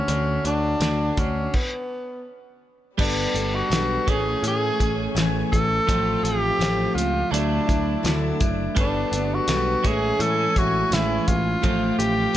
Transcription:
Already playing: tenor saxophone C#4
0.08 picked electric bass D2, steel-string acoustic guitar D3 A3 F#4, closed hi-hat
0.44 picked electric bass D2, clean electric guitar D3, steel-string acoustic guitar A3 D4 F#4, tenor saxophone D4, closed hi-hat
0.80 picked electric bass D2, steel-string acoustic guitar D3 A3 D4 F#4, snare, closed hi-hat
1.17 picked electric bass D2, clean electric guitar D3, steel-string acoustic guitar A3 F#4, tenor saxophone C#4, kick, closed hi-hat
1.54 tenor saxophone B3, kick, crash
2.96 picked electric bass G1, string section G3 A3 B3, steel-string acoustic guitar G3 B3 D4, kick, crash
3.00 tenor saxophone D4, steel-string acoustic guitar A4
3.34 picked electric bass G1, steel-string acoustic guitar B3 D4 A4, closed hi-hat
3.54 tenor saxophone F#4
3.70 picked electric bass B1, steel-string acoustic guitar G3 B3 D4 A4, snare, closed hi-hat
4.06 picked electric bass A1, clean electric guitar A2 E3, string section A3 C#4 G#5, steel-string acoustic guitar A3 C#4 G#4, tenor saxophone G#4, kick, closed hi-hat
4.43 picked electric bass A2, steel-string acoustic guitar E3 A3 C#4 G#4, closed hi-hat
4.47 tenor saxophone G#4
4.79 picked electric bass A1, steel-string acoustic guitar A3 C#4 G#4, kick, closed hi-hat
5.15 picked electric bass A1, steel-string acoustic guitar A2 E3 A3 C#4 G#4, snare, closed hi-hat
5.52 picked electric bass A1, steel-string acoustic guitar A3 C#4, tenor saxophone A4, kick, closed hi-hat
5.88 picked electric bass A1, steel-string acoustic guitar A2 F3 A3 C4 F4, string section A3 C4 F4, kick, closed hi-hat
6.23 picked electric bass A1, steel-string acoustic guitar C4 F4, tenor saxophone G4, closed hi-hat
6.27 steel-string acoustic guitar A3
6.59 picked electric bass A1, steel-string acoustic guitar A2 F3 A3 C4 F4, snare, closed hi-hat
6.94 picked electric bass C#2, steel-string acoustic guitar A3 C4 F4, tenor saxophone F4, closed hi-hat
7.31 picked electric bass D2, clean electric guitar D3, string section F#3 D4 E4, steel-string acoustic guitar F#3 A3 D4 E4, tenor saxophone D4, closed hi-hat
7.67 picked electric bass D2, steel-string acoustic guitar A3 D4 E4, kick, closed hi-hat
8.03 picked electric bass D2, steel-string acoustic guitar D3 F#3 A3 D4 E4, snare, closed hi-hat
8.40 picked electric bass F#1, steel-string acoustic guitar A3 D4 E4, kick, closed hi-hat
8.75 picked electric bass G1, string section G3 A3 B3, steel-string acoustic guitar G3 B3 D4 A4, kick, closed hi-hat
8.80 tenor saxophone D4
9.12 picked electric bass G1, steel-string acoustic guitar B3 D4 A4, closed hi-hat
9.34 tenor saxophone F#4
9.48 picked electric bass B1, steel-string acoustic guitar G3 B3 D4 A4, snare, closed hi-hat
9.83 picked electric bass A1, clean electric guitar A2 E3, string section C#4 G#5, steel-string acoustic guitar C#4 E4, kick, closed hi-hat
9.87 steel-string acoustic guitar G#3, tenor saxophone G#4
10.19 picked electric bass A2, steel-string acoustic guitar E3 C#4 E4, tenor saxophone A4, closed hi-hat
10.56 picked electric bass A1, steel-string acoustic guitar G#3 C#4 E4, tenor saxophone F#4, kick, closed hi-hat
10.91 picked electric bass A1, steel-string acoustic guitar A2 E3 G#3 C#4 E4, tenor saxophone E4, snare, closed hi-hat
11.28 picked electric bass A1, steel-string acoustic guitar G#3 C#4, tenor saxophone F4, kick, closed hi-hat
11.62 picked electric bass A1, steel-string acoustic guitar A2 F3 A3 C4 F4, string section A3 C4 F4, kick, closed hi-hat
11.98 picked electric bass A1, steel-string acoustic guitar A3 C4 F4, tenor saxophone G4, closed hi-hat
12.33 steel-string acoustic guitar A2

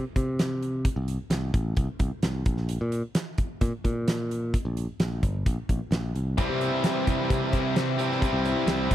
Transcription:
0.16 picked electric bass C3, kick, closed hi-hat
0.39 snare, closed hi-hat
0.63 closed hi-hat
0.85 kick, closed hi-hat
0.96 picked electric bass C2
1.08 closed hi-hat
1.30 picked electric bass C2, snare, closed hi-hat
1.54 picked electric bass A1, kick, closed hi-hat
1.77 picked electric bass C2, kick, closed hi-hat
1.99 picked electric bass C2, kick, closed hi-hat
2.23 picked electric bass C2, snare, closed hi-hat
2.46 picked electric bass A#1, kick, closed hi-hat
2.57 snare
2.69 closed hi-hat
2.81 picked electric bass A#2
2.92 closed hi-hat
3.15 snare, closed hi-hat
3.38 kick, closed hi-hat
3.61 picked electric bass A#2, kick, closed hi-hat
3.84 picked electric bass A#2, kick, closed hi-hat
4.08 snare, closed hi-hat
4.31 closed hi-hat
4.54 kick, closed hi-hat
4.65 picked electric bass A#1
4.77 closed hi-hat
5.00 picked electric bass A#1, snare, closed hi-hat
5.23 picked electric bass G1, kick, closed hi-hat
5.46 picked electric bass A#1, kick, closed hi-hat
5.69 picked electric bass A#1, kick, closed hi-hat
5.91 picked electric bass A#1, snare, closed hi-hat
6.15 picked electric bass C2, closed hi-hat
6.38 twelve-string acoustic guitar C3 G3 C4 E4 C5, distorted electric guitar E3, kick, closed hi-hat
6.49 picked electric bass C3
6.61 twelve-string acoustic guitar C4 E4 C5, closed hi-hat
6.84 twelve-string acoustic guitar C3 G3 C4 E4 C5, snare, closed hi-hat
7.07 twelve-string acoustic guitar C4 E4 C5, kick, closed hi-hat
7.30 picked electric bass C3, twelve-string acoustic guitar G3 C4 E4 C5, kick, closed hi-hat
7.52 picked electric bass C3, distorted electric guitar C3 E3 G3, twelve-string acoustic guitar C4 E4 C5, kick, closed hi-hat
7.76 twelve-string acoustic guitar C3 G3 C4 E4 C5, distorted electric guitar E3, snare, closed hi-hat
7.99 overdriven electric guitar C3 G3, twelve-string acoustic guitar C4 E4 C5, closed hi-hat
8.12 snare
8.22 twelve-string acoustic guitar C3 G3 C4 E4 C5, distorted electric guitar E3, kick, closed hi-hat
8.33 picked electric bass C2
8.45 twelve-string acoustic guitar C4 E4 C5, closed hi-hat
8.67 picked electric bass C2, twelve-string acoustic guitar C3 G3 C4 E4 C5, snare, closed hi-hat
8.90 picked electric bass A1, twelve-string acoustic guitar E4 C5, kick, closed hi-hat

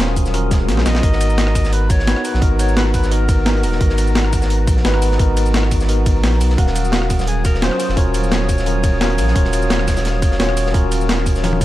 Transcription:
Already playing: sub bass D#1, analog synth pad F#3 F5 D#6, tine electric piano C#4 F4 F#4 A#4 C5
0.16 kick, closed hi-hat, open hi-hat, shaker
0.26 snare, shaker
0.33 tine electric piano C#4 F4 F#4 A#4, cross-stick, closed hi-hat, swell
0.51 kick, snare, closed hi-hat, shaker
0.69 sub bass A#1, snare, closed hi-hat
0.77 snare
0.86 sub bass A#1, alto saxophone D#5, snare, closed hi-hat, open hi-hat, shaker
0.95 snare, closed hi-hat
1.02 sub bass G#1, tine electric piano B3 D#4 F#4 A#4, analog synth pad F#5 A#5, kick, closed hi-hat
1.12 snare
1.21 closed hi-hat, ride, shaker
1.30 shaker
1.38 snare, closed hi-hat
1.47 cross-stick
1.55 kick, cross-stick, closed hi-hat, open hi-hat, ride, shaker
1.64 snare, shaker
1.73 alto saxophone B4, closed hi-hat
1.90 alto saxophone C#5, kick, closed hi-hat, ride, shaker
1.99 snare
2.07 tine electric piano B3 D#4 F#4 B4, snare, closed hi-hat
2.16 cross-stick
2.25 alto saxophone B4, closed hi-hat, open hi-hat, ride, shaker
2.34 sub bass A#1, snare
2.41 sub bass G#1, tine electric piano B3 D#4 F#4 A#4, alto saxophone A#4, kick, closed hi-hat
2.59 alto saxophone C#5, closed hi-hat, ride, shaker
2.68 shaker
2.77 alto saxophone B4, snare, closed hi-hat
2.94 alto saxophone B4, kick, closed hi-hat, open hi-hat, ride, shaker
3.03 snare, shaker
3.11 tine electric piano B3 D#4 F#4 A#4, alto saxophone A#4, closed hi-hat
3.29 kick, closed hi-hat, ride, shaker
3.45 tine electric piano B3 D#4 F#4 A#4, snare, closed hi-hat
3.57 closed hi-hat
3.63 sub bass D#1, alto saxophone A#4, closed hi-hat, open hi-hat, ride, shaker
3.72 snare
3.80 sub bass G#1, tine electric piano B3 D#4 F#4 A#4, kick, closed hi-hat
3.89 snare
3.98 closed hi-hat, ride, shaker
4.07 shaker
4.15 snare, closed hi-hat
4.24 cross-stick
4.33 kick, cross-stick, closed hi-hat, open hi-hat, ride, shaker
4.42 snare, shaker
4.50 closed hi-hat
4.67 sub bass A#1, kick, closed hi-hat, ride, shaker
4.77 snare
4.84 sub bass G#1, tine electric piano B3 D#4 F#4 B4, snare, closed hi-hat
4.94 cross-stick
5.02 closed hi-hat, open hi-hat, ride, shaker
5.12 snare
5.18 sub bass G#1, tine electric piano B3 D#4 F#4 A#4, kick, closed hi-hat
5.37 closed hi-hat, ride, shaker
5.46 shaker
5.54 snare, closed hi-hat
5.63 cross-stick
5.71 kick, closed hi-hat, open hi-hat, ride, shaker
5.80 snare, shaker
5.88 tine electric piano B3 D#4 F#4 A#4, closed hi-hat
6.06 kick, closed hi-hat, ride, shaker
6.23 sub bass A#1, snare, closed hi-hat
6.32 closed hi-hat
6.40 sub bass B1, closed hi-hat, open hi-hat, ride, shaker
6.50 snare
6.57 sub bass D#1, analog synth pad F#3 F5 D#6, tine electric piano C#4 F#4 A#4 F5, alto saxophone F#4, kick, closed hi-hat
6.67 snare
6.75 closed hi-hat, ride, shaker
6.85 shaker
6.92 snare, closed hi-hat
7.02 cross-stick
7.10 kick, cross-stick, closed hi-hat, open hi-hat, ride, shaker
7.19 snare, shaker
7.27 alto saxophone G#4, closed hi-hat
7.45 alto saxophone A#4, kick, closed hi-hat, ride, shaker
7.55 snare
7.62 tine electric piano C#4 F4 F#4 C5, alto saxophone C5, snare, closed hi-hat
7.71 cross-stick
7.80 closed hi-hat, open hi-hat, ride, shaker
7.89 sub bass F1, snare
7.96 sub bass D#1, tine electric piano C#4 F4 F#4 A#4, alto saxophone C#5, kick, closed hi-hat
8.14 closed hi-hat, ride, shaker
8.23 shaker
8.31 snare, closed hi-hat
8.49 kick, closed hi-hat, open hi-hat, ride, shaker
8.58 snare, shaker
8.66 tine electric piano C#4 F4 F#4 A#4, closed hi-hat
8.83 kick, closed hi-hat, ride, shaker
9.01 tine electric piano C#4 F4 F#4 A#4, snare, closed hi-hat
9.10 closed hi-hat
9.18 sub bass A#1, closed hi-hat, open hi-hat, ride, shaker
9.28 snare
9.34 sub bass D#1, tine electric piano C#4 F4 F#4 A#4, kick, closed hi-hat
9.45 snare
9.53 closed hi-hat, ride, shaker
9.62 shaker
9.70 snare, closed hi-hat
9.79 cross-stick
9.88 kick, cross-stick, snare, closed hi-hat, open hi-hat, ride, shaker
9.97 snare, closed hi-hat, shaker
10.05 snare, closed hi-hat
10.22 sub bass F1, kick, closed hi-hat, ride, shaker
10.31 snare
10.39 sub bass D#1, tine electric piano C#4 F4 F#4 C#5, snare, closed hi-hat
10.49 cross-stick
10.57 closed hi-hat, open hi-hat, ride, shaker
10.66 snare
10.73 sub bass D#1, tine electric piano C#4 F4 F#4 A#4, kick, closed hi-hat
10.92 closed hi-hat, ride, shaker
11.01 shaker
11.09 snare, closed hi-hat
11.26 kick, closed hi-hat, open hi-hat, ride, shaker
11.35 snare, shaker
11.43 tine electric piano C#4 F4 F#4 A#4, cross-stick, snare, closed hi-hat, high tom
11.53 high tom
11.61 kick, closed hi-hat, ride, shaker

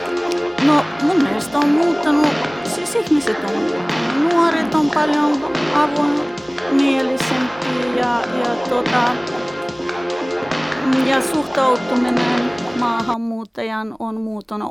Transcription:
Already playing: wobble bass F2, supersaw synth F3 F4 G#4 F5
0.17 closed hi-hat, crash
0.38 closed hi-hat
0.58 snare, closed hi-hat, crash
0.69 detuned saw bass G#1
0.79 finger snap, closed hi-hat
1.00 closed hi-hat, crash
1.10 detuned saw bass G1
1.20 finger snap, closed hi-hat
1.31 wobble bass C2
1.41 wobble bass F1, kick, closed hi-hat, crash
1.62 finger snap, closed hi-hat
1.83 closed hi-hat, crash
2.03 wobble bass C2, closed hi-hat
2.24 wobble bass F1, snare, closed hi-hat, crash
2.45 detuned saw bass G1, finger snap, closed hi-hat
2.65 wobble bass F1, closed hi-hat, crash
2.76 detuned saw bass G1
2.86 closed hi-hat
3.07 kick, closed hi-hat, crash
3.17 wobble bass F2
3.27 finger snap, closed hi-hat
3.48 closed hi-hat, crash
3.69 closed hi-hat
3.79 detuned saw bass F1
3.89 snare, closed hi-hat, crash
4.10 finger snap, closed hi-hat
4.21 detuned saw bass F1
4.31 finger snap, closed hi-hat, high tom, crash
4.41 high tom
4.51 finger snap, closed hi-hat, mid tom
4.62 detuned saw bass C2, mid tom
4.72 wobble bass F1, supersaw synth F3 F4 G#4 C5, kick, closed hi-hat, crash
4.93 finger snap, closed hi-hat
5.13 closed hi-hat, crash
5.34 wobble bass C2, closed hi-hat
5.55 wobble bass F1, snare, closed hi-hat, crash
5.76 detuned saw bass G1, finger snap, closed hi-hat
5.96 wobble bass F1, closed hi-hat, crash
6.07 detuned saw bass G1
6.17 closed hi-hat
6.38 kick, closed hi-hat, crash
6.48 wobble bass F2
6.58 finger snap, closed hi-hat
6.79 closed hi-hat, crash
7.00 closed hi-hat
7.20 snare, closed hi-hat, crash
7.31 detuned saw bass G#1
7.41 finger snap, closed hi-hat
7.62 snare, closed hi-hat, crash
7.72 detuned saw bass G1
7.82 finger snap, closed hi-hat
7.93 wobble bass C2
8.03 wobble bass F1, kick, closed hi-hat, crash
8.24 finger snap, closed hi-hat
8.45 closed hi-hat, crash
8.65 wobble bass C2, closed hi-hat
8.86 wobble bass F1, snare, closed hi-hat, crash
9.07 detuned saw bass G1, finger snap, closed hi-hat
9.27 wobble bass F1, closed hi-hat, crash
9.38 detuned saw bass G1
9.48 closed hi-hat
9.69 kick, closed hi-hat, crash
9.79 wobble bass F2
9.89 finger snap, closed hi-hat
10.10 closed hi-hat, crash
10.31 closed hi-hat
10.41 detuned saw bass G1
10.51 snare, closed hi-hat, crash
10.72 finger snap, closed hi-hat
10.93 finger snap, snare, closed hi-hat, crash
11.03 wobble bass C2
11.13 finger snap, closed hi-hat
11.24 wobble bass C2
11.34 wobble bass F1, supersaw synth F5, kick, closed hi-hat, crash
11.55 finger snap, closed hi-hat
11.76 closed hi-hat, crash
11.96 wobble bass C2, closed hi-hat
12.17 wobble bass F1, snare, closed hi-hat, crash
12.38 detuned saw bass G1, finger snap, closed hi-hat
12.58 wobble bass F1, closed hi-hat, crash
12.69 detuned saw bass G1
12.79 closed hi-hat
13.00 kick, closed hi-hat, crash
13.10 wobble bass F2

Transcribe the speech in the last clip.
No mun mielestä on muuttanut, siis ihmiset on muuttanut. Nuoret on paljon avoimielisempiä ja, ja, tota, ja suhtautuminen maahanmuuttajan on muuttunut.